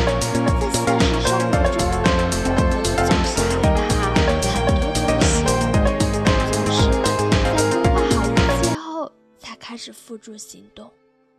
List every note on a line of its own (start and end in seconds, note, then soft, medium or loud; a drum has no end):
0.00 0.18 A#1 medium
0.00 3.60 F3 medium
0.00 1.51 A#3 medium
0.00 0.85 C#4 medium
0.00 1.51 C#4 medium
0.00 0.85 F4 medium
0.00 0.85 A#4 medium
0.00 1.51 A#4 medium
0.00 0.85 F5 loud
0.07 0.15 C#4 loud
0.07 0.45 C#5 loud
0.07 closed hi-hat soft
0.07 cabasa soft
0.21 0.33 A#2 medium
0.21 0.32 A#3 medium
0.21 open hi-hat loud
0.21 cabasa medium
0.35 0.46 A#2 medium
0.35 0.45 C#4 loud
0.35 closed hi-hat soft
0.35 cabasa soft
0.46 0.59 A#1 medium
0.46 0.58 A#3 loud
0.46 1.01 C#5 medium
0.46 kick loud
0.46 closed hi-hat medium
0.46 cabasa soft
0.61 0.73 C#4 medium
0.61 closed hi-hat soft
0.61 cabasa soft
0.74 0.86 A#2 loud
0.74 0.85 F4 medium
0.74 open hi-hat loud
0.74 cabasa medium
0.87 0.99 A#2 loud
0.87 1.03 C#4 loud
0.87 1.03 F4 medium
0.87 0.98 A#4 medium
0.87 1.03 A#4 medium
0.87 1.03 F5 loud
0.87 closed hi-hat soft
0.87 cabasa soft
0.99 1.23 A#1 medium
0.99 1.07 F4 medium
0.99 1.05 A#4 medium
0.99 kick loud
0.99 snare loud
0.99 closed hi-hat medium
0.99 cabasa soft
1.13 1.20 C#4 loud
1.13 closed hi-hat soft
1.13 cabasa soft
1.25 1.50 A#2 loud
1.25 1.37 A#3 medium
1.25 1.67 C5 loud
1.25 open hi-hat loud
1.25 cabasa medium
1.40 1.50 C#4 loud
1.40 closed hi-hat soft
1.40 cabasa soft
1.53 1.65 F2 loud
1.53 3.61 C3 medium
1.53 2.95 A3 medium
1.53 1.64 A3 loud
1.53 3.62 A3 medium
1.53 2.95 F4 medium
1.53 2.95 A4 medium
1.53 3.61 A4 medium
1.53 2.95 F5 loud
1.53 kick loud
1.53 closed hi-hat medium
1.53 cabasa soft
1.65 1.79 C4 medium
1.65 2.06 C#5 loud
1.65 closed hi-hat soft
1.65 cabasa soft
1.79 2.02 F1 medium
1.79 1.90 F4 medium
1.79 kick medium
1.79 open hi-hat loud
1.79 cabasa medium
1.93 2.03 A4 medium
1.93 closed hi-hat soft
1.93 cabasa soft
2.04 2.29 F2 medium
2.04 2.12 F4 medium
2.04 2.55 C5 loud
2.04 kick loud
2.04 snare loud
2.04 closed hi-hat medium
2.04 cabasa soft
2.19 2.25 C4 loud
2.19 closed hi-hat soft
2.19 cabasa soft
2.32 2.44 F1 medium
2.32 2.43 A3 medium
2.32 open hi-hat loud
2.32 cabasa medium
2.45 2.57 F1 medium
2.45 2.56 C4 loud
2.45 closed hi-hat soft
2.45 cabasa soft
2.57 2.70 F2 medium
2.57 2.69 A3 loud
2.57 3.12 C5 loud
2.57 kick loud
2.57 closed hi-hat medium
2.57 cabasa soft
2.71 2.84 C4 medium
2.71 closed hi-hat soft
2.71 cabasa soft
2.85 2.96 F1 medium
2.85 2.95 F4 medium
2.85 open hi-hat loud
2.85 cabasa medium
2.98 3.09 F1 loud
2.98 3.13 C4 loud
2.98 3.13 F4 medium
2.98 3.13 A4 medium
2.98 3.08 A4 medium
2.98 3.13 F5 loud
2.98 closed hi-hat soft
2.98 cabasa soft
3.09 3.22 F2 loud
3.09 3.17 F4 medium
3.09 3.37 A4 medium
3.09 kick loud
3.09 snare loud
3.09 closed hi-hat medium
3.09 cabasa soft
3.24 3.30 C4 loud
3.24 closed hi-hat soft
3.24 cabasa soft
3.36 3.60 F1 loud
3.36 3.48 A3 medium
3.36 3.77 A#4 loud
3.36 open hi-hat loud
3.36 cabasa medium
3.50 3.61 C4 loud
3.50 closed hi-hat soft
3.50 cabasa soft
3.64 3.75 D#2 loud
3.64 7.81 D#3 medium
3.64 3.74 G3 loud
3.64 5.06 A#3 medium
3.64 5.72 A#3 medium
3.64 5.06 D#4 medium
3.64 5.06 D#5 loud
3.64 5.06 G5 medium
3.64 5.72 G5 medium
3.64 kick loud
3.64 closed hi-hat medium
3.64 cabasa soft
3.75 3.89 A#3 medium
3.75 4.17 G#4 medium
3.75 closed hi-hat soft
3.75 cabasa soft
3.90 4.13 A#1 medium
3.90 4.00 D#4 medium
3.90 kick medium
3.90 open hi-hat loud
3.90 cabasa medium
4.03 4.14 G4 medium
4.03 closed hi-hat soft
4.03 cabasa soft
4.14 4.39 D#2 medium
4.14 4.23 D#4 medium
4.14 4.29 A#4 loud
4.14 kick loud
4.14 snare loud
4.14 closed hi-hat medium
4.14 cabasa soft
4.28 4.36 A#3 loud
4.28 4.65 C#5 loud
4.28 closed hi-hat soft
4.28 cabasa soft
4.42 4.54 A#1 medium
4.42 4.53 G3 medium
4.42 open hi-hat loud
4.42 cabasa medium
4.56 4.67 A#1 medium
4.56 4.66 A#3 loud
4.56 closed hi-hat soft
4.56 cabasa soft
4.67 4.80 D#2 medium
4.67 4.79 G3 loud
4.67 5.22 C#5 loud
4.67 kick loud
4.67 closed hi-hat medium
4.67 cabasa soft
4.82 4.95 A#3 medium
4.82 closed hi-hat soft
4.82 cabasa soft
4.95 5.07 A#1 loud
4.95 5.06 D#4 medium
4.95 open hi-hat loud
4.95 cabasa medium
5.08 5.20 A#1 loud
5.08 5.24 A#3 medium
5.08 5.24 D#4 medium
5.08 5.24 G4 medium
5.08 5.19 G4 medium
5.08 5.24 D#5 loud
5.08 closed hi-hat soft
5.08 cabasa soft
5.19 5.45 D#2 medium
5.19 5.28 D#4 medium
5.19 5.48 A#4 medium
5.19 kick loud
5.19 snare loud
5.19 closed hi-hat medium
5.19 cabasa soft
5.35 5.41 A#3 loud
5.35 closed hi-hat soft
5.35 cabasa soft
5.46 5.71 A#1 loud
5.46 5.58 G3 medium
5.46 5.87 C5 loud
5.46 open hi-hat loud
5.46 cabasa medium
5.61 5.71 A#3 loud
5.61 closed hi-hat soft
5.61 cabasa soft
5.74 5.86 G#1 loud
5.74 7.83 C3 medium
5.74 7.16 G#3 medium
5.74 5.85 G#3 loud
5.74 7.83 G#3 medium
5.74 7.16 D#4 medium
5.74 7.16 G#4 medium
5.74 7.83 G#4 medium
5.74 7.16 D#5 loud
5.74 kick loud
5.74 closed hi-hat medium
5.74 cabasa soft
5.85 6.00 C4 medium
5.85 6.27 C#5 loud
5.85 closed hi-hat soft
5.85 cabasa soft
6.00 6.23 G#2 medium
6.00 6.11 D#4 medium
6.00 kick medium
6.00 open hi-hat loud
6.00 cabasa medium
6.14 6.24 G#4 medium
6.14 closed hi-hat soft
6.14 cabasa soft
6.25 6.50 G#1 medium
6.25 6.33 D#4 medium
6.25 6.80 C5 loud
6.25 kick loud
6.25 snare loud
6.25 closed hi-hat medium
6.25 cabasa soft
6.40 6.46 C4 loud
6.40 closed hi-hat soft
6.40 cabasa soft
6.53 6.65 G#2 medium
6.53 6.64 G#3 medium
6.53 open hi-hat loud
6.53 cabasa medium
6.66 6.78 G#2 medium
6.66 6.77 C4 loud
6.66 closed hi-hat soft
6.66 cabasa soft
6.78 6.91 G#1 medium
6.78 6.90 G#3 loud
6.78 7.06 A#4 loud
6.78 kick loud
6.78 closed hi-hat medium
6.78 cabasa soft
6.92 7.05 C4 medium
6.92 closed hi-hat soft
6.92 cabasa soft
7.04 7.17 G#2 medium
7.04 7.16 D#4 medium
7.04 7.54 C5 loud
7.04 open hi-hat loud
7.04 cabasa medium
7.19 7.30 G#2 medium
7.19 7.29 G#4 medium
7.19 closed hi-hat soft
7.19 cabasa soft
7.32 7.55 G#1 medium
7.32 7.38 D#4 medium
7.32 kick loud
7.32 snare loud
7.32 closed hi-hat medium
7.32 cabasa soft
7.45 7.51 C4 loud
7.45 7.81 C4 medium
7.45 7.81 D#4 medium
7.45 7.81 G#4 medium
7.45 7.81 F5 medium
7.45 closed hi-hat soft
7.45 cabasa soft
7.57 7.70 G#2 medium
7.57 7.69 G#3 medium
7.57 7.98 A#4 loud
7.57 open hi-hat loud
7.57 cabasa medium
7.71 7.82 C4 loud
7.71 closed hi-hat soft
7.71 cabasa soft
7.84 7.96 A#1 loud
7.84 8.75 F3 medium
7.84 7.95 A#3 loud
7.84 8.75 A#3 medium
7.84 8.75 C#4 medium
7.84 8.75 F4 medium
7.84 8.75 A#4 medium
7.84 8.75 F5 loud
7.84 kick loud
7.84 closed hi-hat medium
7.84 cabasa soft
7.96 8.10 C#4 medium
7.96 8.38 G#4 medium
7.96 closed hi-hat soft
7.96 cabasa soft
8.11 8.34 A#2 medium
8.11 8.21 F4 medium
8.11 kick medium
8.11 open hi-hat loud
8.11 cabasa medium
8.24 8.35 A#4 medium
8.24 closed hi-hat soft
8.24 cabasa soft
8.35 8.60 A#1 medium
8.35 8.44 F4 medium
8.35 8.50 A#4 loud
8.35 kick loud
8.35 snare loud
8.35 closed hi-hat medium
8.35 cabasa soft
8.49 8.57 C#4 loud
8.49 8.75 C#5 loud
8.49 closed hi-hat soft
8.49 cabasa soft
8.63 8.75 A#2 medium
8.63 8.74 A#3 medium
8.63 open hi-hat loud
8.63 cabasa medium